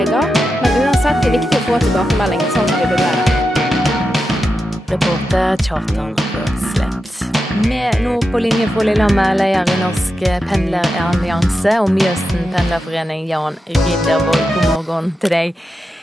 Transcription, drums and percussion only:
0.06 closed hi-hat medium
0.06 muted conga soft
0.22 closed hi-hat soft
0.35 snare loud
0.35 clap medium
0.35 closed hi-hat loud
0.35 high conga medium
0.65 kick medium
0.65 open hi-hat medium
0.93 kick loud
0.93 closed hi-hat loud
0.93 muted conga medium
1.23 kick medium
1.23 closed hi-hat medium
1.23 muted conga medium
1.23 low conga medium
1.51 snare loud
1.51 clap loud
1.51 closed hi-hat loud
1.51 high conga medium
1.81 kick medium
1.81 open hi-hat medium
1.95 high conga medium
2.10 kick loud
2.10 snare medium
2.10 closed hi-hat loud
2.26 closed hi-hat medium
2.40 snare medium
2.40 closed hi-hat medium
2.55 snare medium
2.55 closed hi-hat soft
2.67 snare medium
2.67 closed hi-hat loud
2.67 high conga medium
2.98 snare medium
2.98 open hi-hat medium
3.13 snare medium
3.26 kick loud
3.26 snare medium
3.26 closed hi-hat loud
3.26 muted conga medium
3.55 snare loud
3.55 closed hi-hat medium
3.55 muted conga medium
3.55 low conga medium
3.71 snare medium
3.85 snare loud
3.85 closed hi-hat medium
3.85 high conga medium
4.01 high conga soft
4.14 snare loud
4.14 open hi-hat medium
4.29 snare medium
4.29 high conga medium
4.43 kick loud
4.43 closed hi-hat medium
4.59 closed hi-hat soft
4.72 closed hi-hat medium
4.72 muted conga soft
4.88 closed hi-hat soft
5.01 snare loud
5.01 clap medium
5.01 closed hi-hat medium
5.01 high conga medium
5.31 kick medium
5.31 closed hi-hat medium
5.59 kick loud
5.59 closed hi-hat loud
5.59 muted conga soft
5.88 kick medium
5.88 closed hi-hat medium
5.88 muted conga soft
5.88 low conga medium
6.18 snare loud
6.18 clap medium
6.18 closed hi-hat medium
6.18 high conga medium
6.47 kick medium
6.47 closed hi-hat medium
6.62 high conga medium
6.76 kick loud
6.76 closed hi-hat medium
6.92 closed hi-hat soft
7.05 closed hi-hat medium
7.05 muted conga soft
7.21 closed hi-hat soft
7.34 snare loud
7.34 clap medium
7.34 closed hi-hat loud
7.34 high conga medium
7.64 kick medium
7.64 closed hi-hat medium
7.92 kick loud
7.92 closed hi-hat loud
7.92 muted conga soft
8.21 kick medium
8.21 closed hi-hat medium
8.21 muted conga soft
8.50 snare loud
8.50 clap medium
8.50 closed hi-hat medium
8.50 high conga medium
8.80 closed hi-hat medium
8.95 kick medium
8.95 high conga medium
9.09 kick loud
9.09 closed hi-hat medium
9.25 closed hi-hat soft
9.38 closed hi-hat medium
9.54 closed hi-hat soft
9.67 snare loud
9.67 clap medium
9.67 closed hi-hat loud
9.67 high conga medium
9.97 kick medium
9.97 closed hi-hat medium
10.25 kick loud
10.25 closed hi-hat loud
10.25 muted conga soft
10.54 kick medium
10.54 closed hi-hat medium
10.54 muted conga soft
10.54 low conga medium
10.84 snare loud
10.84 clap medium
10.84 closed hi-hat medium
10.84 high conga medium
11.13 kick medium
11.13 closed hi-hat medium
11.28 high conga medium
11.42 kick loud
11.42 closed hi-hat medium
11.58 closed hi-hat soft
11.71 closed hi-hat medium
11.71 muted conga soft
11.86 closed hi-hat soft
12.00 snare loud
12.00 clap medium
12.00 closed hi-hat medium
12.00 high conga medium
12.29 kick medium
12.29 closed hi-hat medium
12.58 kick loud
12.58 snare medium
13.75 kick loud
13.75 closed hi-hat loud
13.75 crash medium
13.91 closed hi-hat medium
14.04 closed hi-hat medium
14.20 closed hi-hat soft
14.33 snare loud
14.33 clap loud
14.33 closed hi-hat loud
14.63 kick medium
14.63 open hi-hat medium

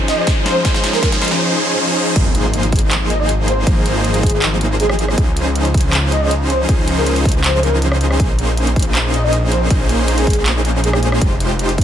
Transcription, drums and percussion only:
0.08 snare medium
0.08 closed hi-hat medium
0.27 kick loud
0.27 snare medium
0.27 closed hi-hat medium
0.46 snare medium
0.46 closed hi-hat medium
0.65 kick loud
0.65 snare medium
0.65 closed hi-hat medium
0.74 snare medium
0.84 snare loud
0.84 closed hi-hat medium
0.93 snare medium
1.03 kick loud
1.03 snare medium
1.03 closed hi-hat medium
1.12 snare medium
1.12 closed hi-hat medium
1.22 snare loud
1.22 closed hi-hat soft
1.25 closed hi-hat medium
1.28 snare medium
1.28 closed hi-hat medium
2.16 kick loud
2.16 closed hi-hat medium
2.16 crash loud
2.35 closed hi-hat medium
2.54 closed hi-hat medium
2.63 closed hi-hat medium
2.72 kick loud
2.72 closed hi-hat soft
2.76 closed hi-hat medium
2.79 closed hi-hat medium
2.91 clap loud
2.91 closed hi-hat medium
3.10 closed hi-hat medium
3.29 closed hi-hat medium
3.48 closed hi-hat medium
3.67 kick loud
3.67 closed hi-hat medium
3.86 closed hi-hat medium
4.04 closed hi-hat medium
4.14 closed hi-hat medium
4.23 kick loud
4.23 closed hi-hat medium
4.27 closed hi-hat medium
4.30 closed hi-hat medium
4.42 clap loud
4.42 closed hi-hat medium
4.61 closed hi-hat medium
4.80 closed hi-hat medium
4.89 cross-stick medium
4.99 closed hi-hat medium
5.08 cross-stick medium
5.18 kick loud
5.18 closed hi-hat medium
5.37 closed hi-hat medium
5.56 closed hi-hat medium
5.65 closed hi-hat medium
5.74 kick loud
5.74 closed hi-hat soft
5.78 closed hi-hat medium
5.81 closed hi-hat medium
5.93 clap loud
5.93 closed hi-hat medium
6.12 closed hi-hat medium
6.31 closed hi-hat medium
6.50 closed hi-hat medium
6.69 kick loud
6.69 closed hi-hat medium
6.88 closed hi-hat medium
7.07 closed hi-hat medium
7.16 closed hi-hat medium
7.25 kick loud
7.25 closed hi-hat soft
7.29 closed hi-hat medium
7.32 closed hi-hat medium
7.44 clap loud
7.44 closed hi-hat medium
7.63 closed hi-hat medium
7.82 closed hi-hat medium
7.92 cross-stick medium
8.01 closed hi-hat medium
8.11 cross-stick medium
8.20 kick loud
8.20 closed hi-hat medium
8.39 closed hi-hat medium
8.57 closed hi-hat medium
8.67 closed hi-hat medium
8.76 kick loud
8.76 closed hi-hat soft
8.79 closed hi-hat medium
8.82 closed hi-hat medium
8.95 clap loud
8.95 closed hi-hat medium
9.14 closed hi-hat medium
9.33 closed hi-hat medium
9.52 closed hi-hat medium
9.70 kick loud
9.70 closed hi-hat medium
9.89 closed hi-hat medium
10.08 closed hi-hat medium
10.18 closed hi-hat medium
10.27 kick loud
10.27 closed hi-hat soft
10.30 closed hi-hat medium
10.33 closed hi-hat medium
10.46 clap loud
10.46 closed hi-hat medium
10.65 closed hi-hat medium
10.84 closed hi-hat medium
10.93 cross-stick medium
11.03 closed hi-hat medium
11.12 cross-stick medium
11.21 kick loud
11.21 closed hi-hat medium
11.40 closed hi-hat medium
11.59 closed hi-hat medium
11.69 closed hi-hat medium
11.78 kick loud
11.78 closed hi-hat soft

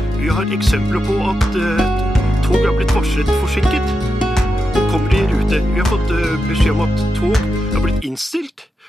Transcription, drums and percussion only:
0.31 tambourine medium
0.67 kick loud
1.04 tambourine medium
1.41 kick loud
1.41 clap loud
1.78 tambourine medium
2.15 kick loud
2.52 tambourine medium
2.89 kick loud
2.89 clap loud
3.26 tambourine medium
3.63 kick loud
4.00 tambourine medium
4.37 kick loud
4.37 clap loud
4.74 tambourine medium
5.12 kick loud
5.48 tambourine medium
5.86 kick loud
5.86 clap loud
6.24 tambourine medium
6.60 kick loud
6.98 tambourine medium
7.35 kick loud
7.35 clap loud
7.72 tambourine medium

